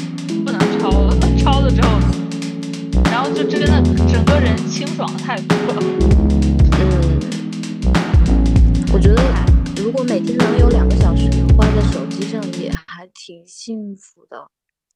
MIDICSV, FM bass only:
0, 0, Header, 1, 2, 480
1, 0, Start_track
1, 0, Tempo, 612245
1, 951, Time_signature, 4, 2, 24, 8
1, 9996, End_track
2, 0, Start_track
2, 0, Title_t, "FM bass"
2, 0, Program_c, 0, 39
2, 714, Note_on_c, 0, 35, 100
2, 1650, Note_off_c, 0, 35, 0
2, 2301, Note_on_c, 0, 35, 96
2, 2378, Note_off_c, 0, 35, 0
2, 2874, Note_on_c, 0, 40, 101
2, 3075, Note_off_c, 0, 40, 0
2, 3114, Note_on_c, 0, 40, 97
2, 3315, Note_off_c, 0, 40, 0
2, 3353, Note_on_c, 0, 40, 88
2, 3555, Note_off_c, 0, 40, 0
2, 4703, Note_on_c, 0, 36, 86
2, 4779, Note_off_c, 0, 36, 0
2, 4792, Note_on_c, 0, 37, 104
2, 5627, Note_off_c, 0, 37, 0
2, 6142, Note_on_c, 0, 35, 89
2, 6219, Note_off_c, 0, 35, 0
2, 6477, Note_on_c, 0, 33, 100
2, 6880, Note_off_c, 0, 33, 0
2, 6955, Note_on_c, 0, 33, 98
2, 7156, Note_off_c, 0, 33, 0
2, 7195, Note_on_c, 0, 33, 86
2, 7396, Note_off_c, 0, 33, 0
2, 8396, Note_on_c, 0, 35, 100
2, 9331, Note_off_c, 0, 35, 0
2, 9996, End_track
0, 0, End_of_file